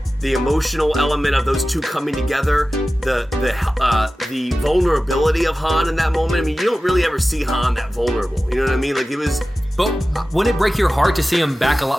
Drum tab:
HH |--x---x---x---x-|--x---x---x---x-|--x---x---x---x-|--x---x---x---x-|
SH |xxxxxxxxxxxxxxxx|xxxxxxxxxxxxxxxx|xxxxxxxxxxxxxxxx|xxxxxxxxxxxxxxxx|
CP |------------x---|------------x---|------------x---|------------x---|
SD |----r----r--r-r-|----r-r--r--r--r|----r----r--r-rr|----r-r--r--r--r|
BD |---o----o-o---o-|o--o----o-o---o-|---o----o-o---o-|o--o----o-o---o-|

HH |--x---x---x---x-|
SH |xxxxxxxxxxxxxxxx|
CP |------------x---|
SD |----r----r--r-r-|
BD |---o----o-o---o-|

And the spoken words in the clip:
the emotional element of those two coming together, the the uh, the vulnerability of Han in that moment. I mean, you don't really ever see Han that vulnerable. You know what I mean? Like it was. But wouldn't it break your heart to see him back alive?